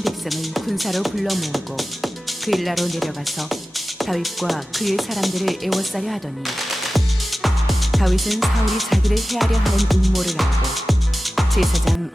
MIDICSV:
0, 0, Header, 1, 3, 480
1, 0, Start_track
1, 0, Tempo, 491803
1, 1028, Time_signature, 4, 2, 24, 8
1, 11666, End_track
2, 0, Start_track
2, 0, Title_t, "Shekere"
2, 55, Note_on_c, 9, 82, 43
2, 152, Note_off_c, 9, 82, 0
2, 304, Note_on_c, 9, 82, 84
2, 401, Note_off_c, 9, 82, 0
2, 424, Note_on_c, 9, 82, 51
2, 522, Note_off_c, 9, 82, 0
2, 545, Note_on_c, 9, 82, 36
2, 642, Note_off_c, 9, 82, 0
2, 780, Note_on_c, 9, 82, 87
2, 877, Note_off_c, 9, 82, 0
2, 908, Note_on_c, 9, 82, 56
2, 1006, Note_off_c, 9, 82, 0
2, 1018, Note_on_c, 9, 82, 40
2, 1115, Note_off_c, 9, 82, 0
2, 1271, Note_on_c, 9, 82, 85
2, 1368, Note_off_c, 9, 82, 0
2, 1391, Note_on_c, 9, 82, 56
2, 1488, Note_off_c, 9, 82, 0
2, 1504, Note_on_c, 9, 82, 38
2, 1601, Note_off_c, 9, 82, 0
2, 1743, Note_on_c, 9, 82, 90
2, 1841, Note_off_c, 9, 82, 0
2, 1877, Note_on_c, 9, 82, 49
2, 1974, Note_off_c, 9, 82, 0
2, 1992, Note_on_c, 9, 82, 38
2, 2090, Note_off_c, 9, 82, 0
2, 2223, Note_on_c, 9, 82, 91
2, 2321, Note_off_c, 9, 82, 0
2, 2355, Note_on_c, 9, 82, 58
2, 2453, Note_off_c, 9, 82, 0
2, 2471, Note_on_c, 9, 82, 40
2, 2568, Note_off_c, 9, 82, 0
2, 2708, Note_on_c, 9, 82, 103
2, 2806, Note_off_c, 9, 82, 0
2, 2840, Note_on_c, 9, 82, 51
2, 2937, Note_off_c, 9, 82, 0
2, 2945, Note_on_c, 9, 82, 39
2, 3043, Note_off_c, 9, 82, 0
2, 3189, Note_on_c, 9, 82, 106
2, 3286, Note_off_c, 9, 82, 0
2, 3305, Note_on_c, 9, 82, 60
2, 3403, Note_off_c, 9, 82, 0
2, 3434, Note_on_c, 9, 82, 45
2, 3532, Note_off_c, 9, 82, 0
2, 3660, Note_on_c, 9, 82, 104
2, 3758, Note_off_c, 9, 82, 0
2, 3791, Note_on_c, 9, 82, 58
2, 3888, Note_off_c, 9, 82, 0
2, 3907, Note_on_c, 9, 82, 39
2, 4005, Note_off_c, 9, 82, 0
2, 4148, Note_on_c, 9, 82, 93
2, 4246, Note_off_c, 9, 82, 0
2, 4267, Note_on_c, 9, 82, 51
2, 4365, Note_off_c, 9, 82, 0
2, 4392, Note_on_c, 9, 82, 45
2, 4490, Note_off_c, 9, 82, 0
2, 4625, Note_on_c, 9, 82, 91
2, 4723, Note_off_c, 9, 82, 0
2, 4746, Note_on_c, 9, 82, 52
2, 4843, Note_off_c, 9, 82, 0
2, 4872, Note_on_c, 9, 82, 40
2, 4970, Note_off_c, 9, 82, 0
2, 5108, Note_on_c, 9, 82, 104
2, 5206, Note_off_c, 9, 82, 0
2, 5229, Note_on_c, 9, 82, 54
2, 5326, Note_off_c, 9, 82, 0
2, 5348, Note_on_c, 9, 82, 41
2, 5446, Note_off_c, 9, 82, 0
2, 5589, Note_on_c, 9, 82, 93
2, 5687, Note_off_c, 9, 82, 0
2, 5710, Note_on_c, 9, 82, 50
2, 5808, Note_off_c, 9, 82, 0
2, 6788, Note_on_c, 9, 82, 61
2, 6885, Note_off_c, 9, 82, 0
2, 6917, Note_on_c, 9, 82, 42
2, 7014, Note_off_c, 9, 82, 0
2, 7150, Note_on_c, 9, 82, 81
2, 7248, Note_off_c, 9, 82, 0
2, 7270, Note_on_c, 9, 82, 65
2, 7367, Note_off_c, 9, 82, 0
2, 7387, Note_on_c, 9, 82, 43
2, 7485, Note_off_c, 9, 82, 0
2, 7634, Note_on_c, 9, 82, 77
2, 7731, Note_off_c, 9, 82, 0
2, 7747, Note_on_c, 9, 82, 62
2, 7845, Note_off_c, 9, 82, 0
2, 7870, Note_on_c, 9, 82, 37
2, 7968, Note_off_c, 9, 82, 0
2, 8106, Note_on_c, 9, 82, 83
2, 8203, Note_off_c, 9, 82, 0
2, 8221, Note_on_c, 9, 82, 69
2, 8318, Note_off_c, 9, 82, 0
2, 8348, Note_on_c, 9, 82, 37
2, 8446, Note_off_c, 9, 82, 0
2, 8586, Note_on_c, 9, 82, 77
2, 8683, Note_off_c, 9, 82, 0
2, 8711, Note_on_c, 9, 82, 60
2, 8809, Note_off_c, 9, 82, 0
2, 8827, Note_on_c, 9, 82, 43
2, 8924, Note_off_c, 9, 82, 0
2, 9072, Note_on_c, 9, 82, 86
2, 9169, Note_off_c, 9, 82, 0
2, 9186, Note_on_c, 9, 82, 68
2, 9284, Note_off_c, 9, 82, 0
2, 9304, Note_on_c, 9, 82, 43
2, 9402, Note_off_c, 9, 82, 0
2, 9550, Note_on_c, 9, 82, 86
2, 9648, Note_off_c, 9, 82, 0
2, 9670, Note_on_c, 9, 82, 66
2, 9768, Note_off_c, 9, 82, 0
2, 9794, Note_on_c, 9, 82, 43
2, 9892, Note_off_c, 9, 82, 0
2, 10030, Note_on_c, 9, 82, 90
2, 10128, Note_off_c, 9, 82, 0
2, 10150, Note_on_c, 9, 82, 67
2, 10248, Note_off_c, 9, 82, 0
2, 10267, Note_on_c, 9, 82, 44
2, 10365, Note_off_c, 9, 82, 0
2, 10503, Note_on_c, 9, 82, 76
2, 10600, Note_off_c, 9, 82, 0
2, 10631, Note_on_c, 9, 82, 65
2, 10729, Note_off_c, 9, 82, 0
2, 10749, Note_on_c, 9, 82, 40
2, 10846, Note_off_c, 9, 82, 0
2, 10983, Note_on_c, 9, 82, 83
2, 11080, Note_off_c, 9, 82, 0
2, 11112, Note_on_c, 9, 82, 67
2, 11209, Note_off_c, 9, 82, 0
2, 11229, Note_on_c, 9, 82, 48
2, 11327, Note_off_c, 9, 82, 0
2, 11465, Note_on_c, 9, 82, 80
2, 11562, Note_off_c, 9, 82, 0
2, 11587, Note_on_c, 9, 82, 65
2, 11666, Note_off_c, 9, 82, 0
2, 11666, End_track
3, 0, Start_track
3, 0, Title_t, "Drums"
3, 67, Note_on_c, 9, 36, 117
3, 67, Note_on_c, 9, 42, 52
3, 164, Note_off_c, 9, 42, 0
3, 165, Note_off_c, 9, 36, 0
3, 188, Note_on_c, 9, 42, 26
3, 286, Note_off_c, 9, 42, 0
3, 306, Note_on_c, 9, 46, 100
3, 404, Note_off_c, 9, 46, 0
3, 427, Note_on_c, 9, 42, 55
3, 525, Note_off_c, 9, 42, 0
3, 546, Note_on_c, 9, 42, 54
3, 547, Note_on_c, 9, 36, 122
3, 644, Note_off_c, 9, 42, 0
3, 645, Note_off_c, 9, 36, 0
3, 668, Note_on_c, 9, 42, 26
3, 766, Note_off_c, 9, 42, 0
3, 786, Note_on_c, 9, 46, 106
3, 884, Note_off_c, 9, 46, 0
3, 907, Note_on_c, 9, 42, 54
3, 1005, Note_off_c, 9, 42, 0
3, 1026, Note_on_c, 9, 42, 54
3, 1028, Note_on_c, 9, 36, 123
3, 1124, Note_off_c, 9, 42, 0
3, 1125, Note_off_c, 9, 36, 0
3, 1147, Note_on_c, 9, 42, 26
3, 1245, Note_off_c, 9, 42, 0
3, 1266, Note_on_c, 9, 46, 105
3, 1364, Note_off_c, 9, 46, 0
3, 1388, Note_on_c, 9, 42, 54
3, 1485, Note_off_c, 9, 42, 0
3, 1507, Note_on_c, 9, 42, 53
3, 1508, Note_on_c, 9, 36, 118
3, 1604, Note_off_c, 9, 42, 0
3, 1605, Note_off_c, 9, 36, 0
3, 1629, Note_on_c, 9, 42, 27
3, 1726, Note_off_c, 9, 42, 0
3, 1747, Note_on_c, 9, 46, 104
3, 1748, Note_on_c, 9, 36, 65
3, 1844, Note_off_c, 9, 46, 0
3, 1846, Note_off_c, 9, 36, 0
3, 1869, Note_on_c, 9, 42, 51
3, 1966, Note_off_c, 9, 42, 0
3, 1987, Note_on_c, 9, 42, 51
3, 1988, Note_on_c, 9, 36, 123
3, 2085, Note_off_c, 9, 42, 0
3, 2086, Note_off_c, 9, 36, 0
3, 2109, Note_on_c, 9, 42, 26
3, 2206, Note_off_c, 9, 42, 0
3, 2226, Note_on_c, 9, 46, 102
3, 2324, Note_off_c, 9, 46, 0
3, 2349, Note_on_c, 9, 42, 52
3, 2446, Note_off_c, 9, 42, 0
3, 2467, Note_on_c, 9, 42, 53
3, 2468, Note_on_c, 9, 36, 126
3, 2565, Note_off_c, 9, 42, 0
3, 2566, Note_off_c, 9, 36, 0
3, 2589, Note_on_c, 9, 42, 25
3, 2687, Note_off_c, 9, 42, 0
3, 2708, Note_on_c, 9, 46, 105
3, 2805, Note_off_c, 9, 46, 0
3, 2829, Note_on_c, 9, 42, 53
3, 2927, Note_off_c, 9, 42, 0
3, 2948, Note_on_c, 9, 36, 101
3, 2948, Note_on_c, 9, 42, 52
3, 3046, Note_off_c, 9, 36, 0
3, 3046, Note_off_c, 9, 42, 0
3, 3070, Note_on_c, 9, 42, 25
3, 3168, Note_off_c, 9, 42, 0
3, 3189, Note_on_c, 9, 46, 114
3, 3286, Note_off_c, 9, 46, 0
3, 3310, Note_on_c, 9, 42, 51
3, 3408, Note_off_c, 9, 42, 0
3, 3428, Note_on_c, 9, 36, 100
3, 3429, Note_on_c, 9, 46, 64
3, 3526, Note_off_c, 9, 36, 0
3, 3526, Note_off_c, 9, 46, 0
3, 3550, Note_on_c, 9, 42, 26
3, 3647, Note_off_c, 9, 42, 0
3, 3667, Note_on_c, 9, 46, 108
3, 3765, Note_off_c, 9, 46, 0
3, 3789, Note_on_c, 9, 42, 52
3, 3887, Note_off_c, 9, 42, 0
3, 3908, Note_on_c, 9, 36, 106
3, 3908, Note_on_c, 9, 42, 49
3, 4006, Note_off_c, 9, 36, 0
3, 4006, Note_off_c, 9, 42, 0
3, 4030, Note_on_c, 9, 42, 25
3, 4127, Note_off_c, 9, 42, 0
3, 4148, Note_on_c, 9, 46, 111
3, 4245, Note_off_c, 9, 46, 0
3, 4270, Note_on_c, 9, 42, 54
3, 4367, Note_off_c, 9, 42, 0
3, 4388, Note_on_c, 9, 36, 110
3, 4388, Note_on_c, 9, 42, 52
3, 4485, Note_off_c, 9, 36, 0
3, 4486, Note_off_c, 9, 42, 0
3, 4509, Note_on_c, 9, 42, 26
3, 4607, Note_off_c, 9, 42, 0
3, 4627, Note_on_c, 9, 46, 111
3, 4725, Note_off_c, 9, 46, 0
3, 4749, Note_on_c, 9, 42, 51
3, 4846, Note_off_c, 9, 42, 0
3, 4867, Note_on_c, 9, 42, 51
3, 4868, Note_on_c, 9, 36, 104
3, 4965, Note_off_c, 9, 36, 0
3, 4965, Note_off_c, 9, 42, 0
3, 4988, Note_on_c, 9, 46, 65
3, 5086, Note_off_c, 9, 46, 0
3, 5107, Note_on_c, 9, 46, 113
3, 5108, Note_on_c, 9, 36, 102
3, 5205, Note_off_c, 9, 36, 0
3, 5205, Note_off_c, 9, 46, 0
3, 5229, Note_on_c, 9, 42, 50
3, 5326, Note_off_c, 9, 42, 0
3, 5347, Note_on_c, 9, 42, 51
3, 5348, Note_on_c, 9, 36, 104
3, 5444, Note_off_c, 9, 42, 0
3, 5445, Note_off_c, 9, 36, 0
3, 5468, Note_on_c, 9, 42, 25
3, 5566, Note_off_c, 9, 42, 0
3, 5587, Note_on_c, 9, 46, 108
3, 5588, Note_on_c, 9, 36, 110
3, 5684, Note_off_c, 9, 46, 0
3, 5685, Note_off_c, 9, 36, 0
3, 5709, Note_on_c, 9, 42, 51
3, 5806, Note_off_c, 9, 42, 0
3, 6307, Note_on_c, 9, 38, 62
3, 6405, Note_off_c, 9, 38, 0
3, 6429, Note_on_c, 9, 38, 64
3, 6526, Note_off_c, 9, 38, 0
3, 6547, Note_on_c, 9, 38, 90
3, 6645, Note_off_c, 9, 38, 0
3, 6669, Note_on_c, 9, 38, 87
3, 6767, Note_off_c, 9, 38, 0
3, 6787, Note_on_c, 9, 36, 122
3, 6788, Note_on_c, 9, 42, 57
3, 6788, Note_on_c, 9, 49, 106
3, 6885, Note_off_c, 9, 36, 0
3, 6885, Note_off_c, 9, 42, 0
3, 6885, Note_off_c, 9, 49, 0
3, 6910, Note_on_c, 9, 42, 28
3, 7007, Note_off_c, 9, 42, 0
3, 7027, Note_on_c, 9, 46, 107
3, 7125, Note_off_c, 9, 46, 0
3, 7149, Note_on_c, 9, 42, 56
3, 7246, Note_off_c, 9, 42, 0
3, 7267, Note_on_c, 9, 36, 116
3, 7267, Note_on_c, 9, 46, 62
3, 7268, Note_on_c, 9, 39, 121
3, 7365, Note_off_c, 9, 36, 0
3, 7365, Note_off_c, 9, 39, 0
3, 7365, Note_off_c, 9, 46, 0
3, 7389, Note_on_c, 9, 42, 29
3, 7487, Note_off_c, 9, 42, 0
3, 7507, Note_on_c, 9, 36, 66
3, 7507, Note_on_c, 9, 46, 106
3, 7605, Note_off_c, 9, 36, 0
3, 7605, Note_off_c, 9, 46, 0
3, 7628, Note_on_c, 9, 42, 55
3, 7726, Note_off_c, 9, 42, 0
3, 7747, Note_on_c, 9, 36, 121
3, 7747, Note_on_c, 9, 42, 53
3, 7844, Note_off_c, 9, 42, 0
3, 7845, Note_off_c, 9, 36, 0
3, 7869, Note_on_c, 9, 42, 27
3, 7967, Note_off_c, 9, 42, 0
3, 7988, Note_on_c, 9, 46, 106
3, 8085, Note_off_c, 9, 46, 0
3, 8109, Note_on_c, 9, 42, 57
3, 8207, Note_off_c, 9, 42, 0
3, 8227, Note_on_c, 9, 42, 56
3, 8228, Note_on_c, 9, 36, 120
3, 8228, Note_on_c, 9, 39, 122
3, 8325, Note_off_c, 9, 36, 0
3, 8325, Note_off_c, 9, 42, 0
3, 8326, Note_off_c, 9, 39, 0
3, 8350, Note_on_c, 9, 42, 28
3, 8447, Note_off_c, 9, 42, 0
3, 8468, Note_on_c, 9, 46, 110
3, 8566, Note_off_c, 9, 46, 0
3, 8589, Note_on_c, 9, 42, 57
3, 8687, Note_off_c, 9, 42, 0
3, 8708, Note_on_c, 9, 36, 121
3, 8709, Note_on_c, 9, 42, 57
3, 8805, Note_off_c, 9, 36, 0
3, 8806, Note_off_c, 9, 42, 0
3, 8830, Note_on_c, 9, 42, 28
3, 8928, Note_off_c, 9, 42, 0
3, 8948, Note_on_c, 9, 46, 116
3, 9046, Note_off_c, 9, 46, 0
3, 9069, Note_on_c, 9, 42, 55
3, 9167, Note_off_c, 9, 42, 0
3, 9188, Note_on_c, 9, 36, 124
3, 9189, Note_on_c, 9, 42, 52
3, 9190, Note_on_c, 9, 39, 118
3, 9285, Note_off_c, 9, 36, 0
3, 9286, Note_off_c, 9, 42, 0
3, 9287, Note_off_c, 9, 39, 0
3, 9311, Note_on_c, 9, 42, 26
3, 9409, Note_off_c, 9, 42, 0
3, 9428, Note_on_c, 9, 36, 66
3, 9429, Note_on_c, 9, 46, 109
3, 9430, Note_on_c, 9, 39, 39
3, 9525, Note_off_c, 9, 36, 0
3, 9526, Note_off_c, 9, 46, 0
3, 9527, Note_off_c, 9, 39, 0
3, 9550, Note_on_c, 9, 42, 55
3, 9648, Note_off_c, 9, 42, 0
3, 9668, Note_on_c, 9, 36, 127
3, 9668, Note_on_c, 9, 42, 52
3, 9765, Note_off_c, 9, 36, 0
3, 9766, Note_off_c, 9, 42, 0
3, 9790, Note_on_c, 9, 42, 27
3, 9887, Note_off_c, 9, 42, 0
3, 9908, Note_on_c, 9, 46, 108
3, 10006, Note_off_c, 9, 46, 0
3, 10030, Note_on_c, 9, 42, 54
3, 10127, Note_off_c, 9, 42, 0
3, 10148, Note_on_c, 9, 36, 127
3, 10148, Note_on_c, 9, 42, 53
3, 10149, Note_on_c, 9, 39, 121
3, 10245, Note_off_c, 9, 36, 0
3, 10246, Note_off_c, 9, 42, 0
3, 10247, Note_off_c, 9, 39, 0
3, 10270, Note_on_c, 9, 42, 28
3, 10368, Note_off_c, 9, 42, 0
3, 10388, Note_on_c, 9, 46, 110
3, 10486, Note_off_c, 9, 46, 0
3, 10510, Note_on_c, 9, 42, 53
3, 10607, Note_off_c, 9, 42, 0
3, 10628, Note_on_c, 9, 36, 123
3, 10628, Note_on_c, 9, 42, 54
3, 10725, Note_off_c, 9, 36, 0
3, 10726, Note_off_c, 9, 42, 0
3, 10750, Note_on_c, 9, 42, 27
3, 10847, Note_off_c, 9, 42, 0
3, 10869, Note_on_c, 9, 46, 116
3, 10966, Note_off_c, 9, 46, 0
3, 10991, Note_on_c, 9, 42, 53
3, 11088, Note_off_c, 9, 42, 0
3, 11108, Note_on_c, 9, 36, 125
3, 11109, Note_on_c, 9, 46, 66
3, 11110, Note_on_c, 9, 39, 122
3, 11205, Note_off_c, 9, 36, 0
3, 11207, Note_off_c, 9, 46, 0
3, 11208, Note_off_c, 9, 39, 0
3, 11230, Note_on_c, 9, 42, 26
3, 11328, Note_off_c, 9, 42, 0
3, 11348, Note_on_c, 9, 36, 68
3, 11348, Note_on_c, 9, 46, 108
3, 11445, Note_off_c, 9, 36, 0
3, 11446, Note_off_c, 9, 46, 0
3, 11470, Note_on_c, 9, 42, 53
3, 11568, Note_off_c, 9, 42, 0
3, 11587, Note_on_c, 9, 36, 127
3, 11588, Note_on_c, 9, 42, 51
3, 11666, Note_off_c, 9, 36, 0
3, 11666, Note_off_c, 9, 42, 0
3, 11666, End_track
0, 0, End_of_file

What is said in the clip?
백성을 군사로 불러 모으고 그 일라로 내려가서 다윗과 그의 사람들을 애워싸려 하더니 다윗은 사울이 자기를 해하려 하는 음모를 알고 제사장